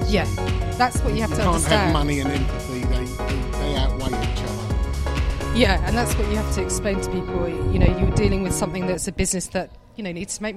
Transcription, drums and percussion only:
0.01 kick, closed hi-hat
0.14 closed hi-hat
0.25 closed hi-hat, open hi-hat
0.37 closed hi-hat
0.48 kick, snare, clap, closed hi-hat
0.61 closed hi-hat
0.71 snare, closed hi-hat, open hi-hat
0.95 kick, closed hi-hat, open hi-hat
1.08 closed hi-hat
1.19 closed hi-hat, open hi-hat
1.42 kick, snare, clap, closed hi-hat
1.55 closed hi-hat
1.65 closed hi-hat, open hi-hat
1.77 closed hi-hat
1.88 kick, closed hi-hat
2.02 closed hi-hat
2.12 closed hi-hat, open hi-hat
2.35 kick, snare, clap, closed hi-hat
2.48 snare, closed hi-hat
2.59 closed hi-hat, open hi-hat
2.72 snare, open hi-hat
2.83 kick, closed hi-hat
2.95 closed hi-hat
3.06 closed hi-hat, open hi-hat
3.29 kick, snare, clap, closed hi-hat
3.42 closed hi-hat
3.53 closed hi-hat, open hi-hat
3.66 closed hi-hat
3.76 kick, closed hi-hat
3.89 closed hi-hat
3.99 snare, closed hi-hat, open hi-hat
4.13 snare, closed hi-hat
4.23 kick, snare, clap, closed hi-hat
4.35 snare, closed hi-hat
4.46 snare, closed hi-hat, open hi-hat
4.59 snare, closed hi-hat
4.70 kick, closed hi-hat, open hi-hat
4.83 closed hi-hat
4.93 snare, closed hi-hat, open hi-hat
5.06 snare, closed hi-hat
5.16 kick, snare, clap, closed hi-hat
5.29 snare, closed hi-hat
5.40 clap, closed hi-hat, open hi-hat
5.53 closed hi-hat
5.64 kick, closed hi-hat
5.77 closed hi-hat
5.87 closed hi-hat, open hi-hat
6.00 closed hi-hat
6.10 kick, snare, clap, closed hi-hat
6.23 snare, closed hi-hat
6.34 closed hi-hat, open hi-hat
6.47 snare, open hi-hat

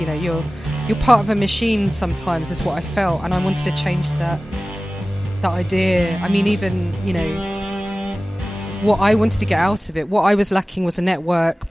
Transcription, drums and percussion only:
0.16 crash
0.64 kick, crash
1.12 crash
1.61 crash
2.09 kick, crash
2.58 snare, crash
3.07 crash
3.32 kick
3.56 crash
4.04 crash
4.53 kick, crash
5.02 crash
5.49 crash
5.76 snare
5.98 kick, crash
6.47 snare, crash
6.95 crash
7.19 kick
7.42 crash
7.92 crash
8.40 kick, crash
8.88 crash
9.37 crash
9.62 snare

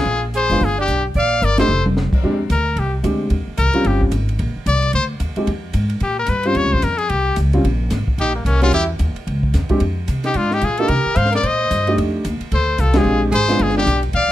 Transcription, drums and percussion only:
0.34 closed hi-hat
0.50 open hi-hat
0.61 kick, open hi-hat
0.88 closed hi-hat
1.14 kick, open hi-hat
1.42 closed hi-hat
1.58 snare, ride
1.86 mid tom
1.97 snare
2.13 kick, crash
2.24 kick
2.50 kick, hi-hat pedal, ride
2.77 kick, ride
3.04 kick, hi-hat pedal, ride
3.30 kick, ride
3.58 kick, hi-hat pedal, ride
3.73 ride
3.84 kick, ride
4.01 kick
4.12 kick, hi-hat pedal, ride
4.29 ride
4.39 kick, ride
4.66 kick, hi-hat pedal, ride
4.82 ride
4.93 kick, ride
5.20 kick, hi-hat pedal, ride
5.36 ride
5.47 kick, ride
5.73 kick, hi-hat pedal, ride
5.90 ride
6.00 kick, ride
6.26 kick, hi-hat pedal, ride
6.43 ride
6.55 kick, ride
6.82 kick, hi-hat pedal, ride
6.98 ride
7.09 kick, ride
7.36 kick, hi-hat pedal, ride
7.53 ride
7.65 kick, ride
7.90 kick, snare, hi-hat pedal, ride
8.08 kick
8.18 kick, ride
8.46 kick, hi-hat pedal, ride
8.62 snare, ride
8.73 kick, ride
8.99 kick, hi-hat pedal, ride
9.16 ride
9.27 kick, ride
9.43 kick
9.54 kick, snare, hi-hat pedal, ride
9.69 kick, ride
9.80 kick, ride
10.08 kick, hi-hat pedal, ride
10.24 snare, ride
10.34 kick, ride
10.51 snare
10.61 kick, hi-hat pedal, ride
10.77 ride
10.88 kick, ride
11.16 kick, hi-hat pedal, ride
11.25 snare
11.33 snare, ride
11.43 kick, ride
11.71 kick, hi-hat pedal, ride
11.87 ride
11.98 kick, ride
12.25 kick, hi-hat pedal, ride
12.41 ride
12.52 kick, ride
12.78 kick, hi-hat pedal, ride
12.93 snare, ride
13.32 kick, hi-hat pedal, ride
13.49 snare, ride
13.59 kick, ride
13.69 snare
13.78 snare
13.87 kick, hi-hat pedal, ride
14.03 ride
14.13 kick, ride

